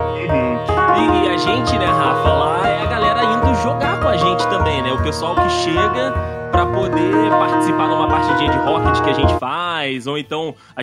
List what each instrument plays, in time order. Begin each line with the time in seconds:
Already playing: tanpura D#2 A#2 D#3, santur G#4 A#4 C#5 D#5 F5
0.29 tabla na, tabla ge
0.47 tanpura D#3
0.68 santur G#4, tabla tin, tabla ge
0.77 santur F#4
0.88 santur F4, tabla na
0.98 tanpura D#2, santur D#4, tabla ke
1.08 santur F4, tabla tin, tabla ge
1.47 santur F5, tabla ke
1.52 tanpura A#2
1.67 santur D#5, tabla tin, tabla ge
1.87 santur C#5, tabla ke
2.04 tanpura D#3, santur B4, tabla te
2.25 santur A#4, tabla na, tabla ge
2.57 tanpura D#3
2.64 santur F5, tabla ke
2.82 santur D#5, tabla tin, tabla ge
3.02 santur C#5, tabla ke
3.10 tanpura D#2
3.22 santur B4, tabla te
3.42 santur A#4, tabla na, tabla ge
3.64 tanpura A#2
3.83 santur F5, tabla ke
4.01 santur D#5, tabla tin, tabla ge
4.15 tanpura D#3
4.21 santur C#5, tabla ke
4.39 santur B4, tabla te
4.60 tanpura A#2, santur A#4, tabla tin, tabla ge
4.98 tabla na, tabla ge
5.11 tanpura D#3
5.37 santur F4, tabla tin, tabla ge
5.57 tabla na
5.65 tanpura D#3
5.76 santur F#4, tabla tin, tabla ge
5.96 tabla na
6.15 tanpura D#2, tabla na, tabla ge
6.53 santur F4, tabla tin, tabla ge
6.68 tanpura A#2
6.73 tabla na
6.83 tabla ke
6.92 santur D#4, tabla tin
7.12 santur D#4, tabla na
7.20 tanpura D#3
7.31 santur F4, tabla na
7.52 santur D#4
7.69 tanpura D#3, tabla tin
7.89 tabla na
8.08 santur A#4, tabla tin, tabla ge
8.24 tanpura D#2
8.29 santur B4
8.46 santur A#4, tabla na, tabla ge
8.67 santur G#4
8.74 tanpura A#2
8.84 santur F#4, tabla tin, tabla ge
9.04 tabla na
9.23 tanpura D#3, santur F4, tabla tin, tabla ge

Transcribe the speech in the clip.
Uhum. E a gente, né, Rafa, lá é a galera indo jogar com a gente também, né? O pessoal que chega para poder participar de uma partidinha de Rocket que a gente faz, ou então a